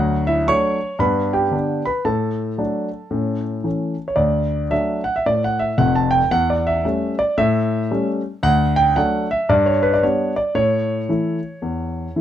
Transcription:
grand piano
Already playing: D2 F#3 F#4 F#5
0.27 E4 E5
0.48 F#3 A3 D4 C#5 C#6
0.99 G2 B3 B4 B5
1.33 G4 G5
1.51 D3 B3 D4
1.85 B4 B5
2.05 A2 A4 A5
2.58 F#3 A3 D4
3.11 A2 C#4
3.64 E3 A3 C#4
4.08 C#5
4.16 D2 D5
4.70 F#3 A3 D4 E5
5.04 F#5
5.16 E5
5.26 A2 D5
5.44 F#5
5.59 E5
5.78 F1 F2 F#5
5.95 A5
6.11 G5
6.31 E2 F#5
6.50 D5
6.67 E5
6.85 G3 A3 C#4
7.19 D5
7.37 A2 E5
7.91 G3 A3 C#4
8.43 D2 F#5
8.76 G5
8.96 F#3 A3 D4 F#5
9.31 E5
9.49 G2 D5
9.66 C#5
9.83 B4
9.94 D5
10.03 G3 B3 D4 C#5
10.36 D5
10.55 A2 C#5
11.09 E3 A3 E4
11.62 E2
12.16 E3 A3 E4

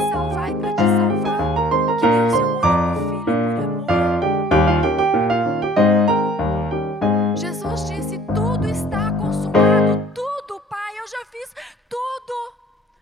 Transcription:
grand piano
0.00 G#4 G#5
0.14 D#2
0.31 G4 G5
0.47 D#3 G#3 C4
0.63 G#4 G#5
0.78 G#2 C4 F4 C5 F5
1.10 D#3 G#3 C4 G4 G5
1.25 G#4 G#5
1.39 D#2
1.56 A#4 A#5
1.71 D#3 G#3 C4 C5 C6
1.88 A#4 A#5
2.02 A#2 D4 A#4 F5 A#5
2.33 D3 G#3 D4 C5 C6
2.63 F2 D5 A#5 D6
2.96 D3 G#3 D4
3.27 A#2 D4
3.58 D3 G#3 D4
3.88 F2 F4 D5 F5
4.22 D3 G#3 D4 G4 G5
4.51 D#2 G3 G4 G5
4.67 F4 F5
4.83 D#3 A#3 C#4 G4 G5
4.98 G4 G5
5.14 A#2
5.30 F4 F5
5.45 D#3 A#3 C#4
5.62 G4 G5
5.76 G#2 C4 D#4 C5 D#5
6.08 D#3 G#3 C4 A#4 G5 A#5
6.39 D#2 G3
6.71 D#3 G3 C#4 G4 G5
7.01 G#2 C4 G#4 D#5 G#5
7.34 D#3 G#3 C4
7.64 D#2
7.96 D#3 G#3 C4
8.29 G#1 G#2
8.60 F1 F2
8.92 G#1 G#2
9.22 G1 G2
9.54 G#2 D#3 C4 D#4 G#4 C5

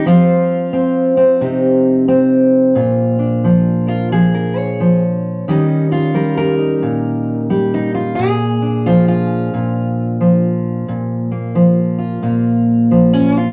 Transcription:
steel-string acoustic guitar
0.06 F3 C4 F4
0.73 C4
1.17 C4
1.41 C3 D#4
2.08 C4
2.75 A#2 F4
3.19 D4
3.44 F3
3.87 F4 A#4
4.12 F3 G#4
4.34 A#4
4.57 C#5
4.80 F3
5.48 D#3 G3 C#4 D#4
5.91 C#4 F4
6.14 G3 A#4
6.37 A#4
6.58 D#4
6.82 A#2
7.50 G3
7.74 D#4
7.94 F4
8.15 A#2 G#4
8.62 D4
8.86 F3 F4
9.08 F4
9.54 A#2
10.20 F3
10.88 A#2
11.31 A#3
11.55 F3
11.98 F4
12.22 A#2 A#3
12.91 F3
13.13 C#4
13.37 F4

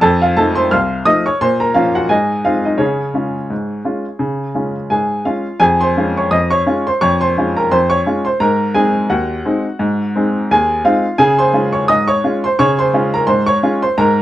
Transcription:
upright piano
0.01 F2 A4 A5
0.22 F4 F5
0.37 F3 A3 D#4 A4 A5
0.55 C5 C6
0.71 C2 F5 C6 F6
1.05 F3 A3 D#4 D#5 D#6
1.26 C#5 C#6
1.41 A#2 C5 C6
1.60 A#4 A#5
1.74 F3 A#3 C#4 F4 F5
1.95 F#4 F#5
2.09 G#2 G#4 D#5 G#5
2.45 G#3 C4 D#4 F4 F5
2.65 D#4 D#5
2.78 C#3 C#4 G#4 C#5
3.14 G#3 C#4 F4
3.50 G#2
3.85 G#3 C#4 F4
4.19 C#3
4.54 G#3 C#4 F4
4.90 G#2 G#4 G#5
5.25 G#3 C#4 F4 F5
5.59 F2 G#4 G#5
5.80 C5 C6
5.97 G#3 C#4 F4
6.17 C#5 C#6
6.31 F2 D#5 D#6
6.50 C#5 C#6
6.66 G#3 C#4 F4
6.87 C5 C6
7.01 F2 C#5 C#6
7.21 C5 C6
7.38 G#3 C#4 F4
7.57 A#4 A#5
7.71 F2 C5 C6
7.90 C#5 C#6
8.06 G#3 C#4 F4
8.25 C5 C6
8.40 G#2 A#4 A#5
8.74 G#3 C4 D#4 G#4 G#5
9.09 D#2 F#4 F#5
9.45 G#3 C4 D#4
9.80 G#2
10.16 G#3 C4 D#4
10.51 D#2 G#4 G#5
10.85 G#3 C4 D#4 F4 F5
11.18 C#3 G#4 G#5
11.39 C5 C6
11.53 G#3 C#4 F4
11.73 C#5 C#6
11.88 G#2 D#5 D#6
12.08 C#5 C#6
12.24 G#3 C#4 F4
12.44 C5 C6
12.59 C#3 C#5 C#6
12.79 C5 C6
12.94 G#3 C#4 F4
13.14 A#4 A#5
13.27 G#2 C5 C6
13.47 C#5 C#6
13.63 G#3 C#4 F4
13.82 C5 C6
13.98 G#2 A#4 A#5

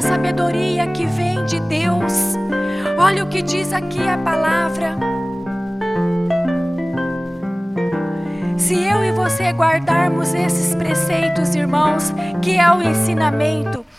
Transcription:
hollow-body jazz guitar
0.03 D3 A3 C4 F#4 C5
0.37 C5
0.53 A3
0.86 F#4
1.02 A2
1.36 C5
1.51 E3
1.84 F#3
2.00 G3 D4 F4 A#4
2.34 A#4
2.50 D4 C5
2.85 D5
2.99 D3
3.33 F4
3.48 D4
3.82 F4
3.97 C3 G3 E4 G4 C5
4.33 D5
4.47 G3
4.51 C5
4.82 G4
4.97 C3
5.01 A#4
5.46 G3
5.81 A4
5.96 F3
6.30 E5
6.45 C4 D5
6.78 E4
6.93 C3
6.97 C5
7.43 G3
7.76 F3 A#4
7.92 E3 G3 D4
8.26 D4
8.42 F3
8.74 G3
8.90 A2
8.94 A4
9.26 C#5
9.39 A#2
9.73 C#3
9.89 D3 F3 C4 E4 A4
10.23 A4
10.38 F3
10.71 E4
10.86 D3
10.91 C5
11.22 E5
11.36 F3
11.69 C4
11.84 E3 G3 D4 G4 D5
12.18 F5
12.34 F3
12.67 G3
12.84 A2 A3 G4 C#5
13.17 C#5
13.33 A3
13.66 G4

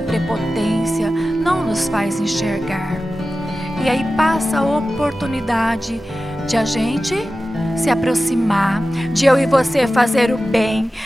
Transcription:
steel-string acoustic guitar
Already playing: G2 C4 D4
0.07 E3 F#4
0.36 C3 E4
0.62 E3
1.19 D4
1.47 C3 E4
1.77 C4
2.05 B2
2.34 C3
2.62 D3
2.90 F#3
3.19 D4
3.48 D4
3.76 A2 F#4
4.05 D4
4.33 A3
4.61 F#3 A4
4.89 G2 B4
5.20 G3
6.09 D3
6.39 D4
6.96 G3
7.25 A2
7.54 E3
7.82 E4
8.11 B3
8.40 E2
8.69 B3
8.96 F#4
9.25 E4
9.54 D3
9.81 A3
10.11 E4
10.37 D4
10.65 A2

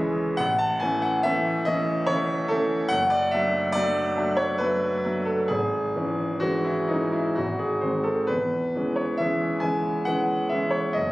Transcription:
grand piano
Already playing: E3 G#3 C#4 B4 C#5 D#5 E5
0.37 A1 F#5
0.58 A5
0.80 E3 A3 C#4 G#5
1.02 F#5
1.23 E3 A3 C#4 E5
1.65 E3 A3 C#4 D#5
2.06 E3 A3 C#4 C#5
2.48 E3 A3 C#4 A4
2.89 F#1 F#5
3.10 D5
3.31 F#3 A3 D4 E5
3.72 F#3 A3 D4 D5
4.17 F#3 A3 D4
4.37 C#5
4.58 F#3 A3 D4 B4
5.05 F#3 A3 D4
5.25 A4
5.48 G#1 G#4
5.96 E3 G#3 C#4
6.40 E3 G#3 C#4 F#4
6.64 E4
6.88 E3 G#3 C#4 D#4
7.12 E4
7.36 G#1 F#4
7.59 G#4
7.81 D#3 G#3 C4 C5
8.04 A4
8.27 E2 B4
8.76 E3 G#3 C#4
8.96 C#5
9.17 E3 G#3 C#4 E5
9.60 E3 G#3 C#4 G#5
10.05 E3 G#3 C#4 F#5
10.49 E3 G#3 C#4 E5
10.71 C#5
10.93 F#1 D#5

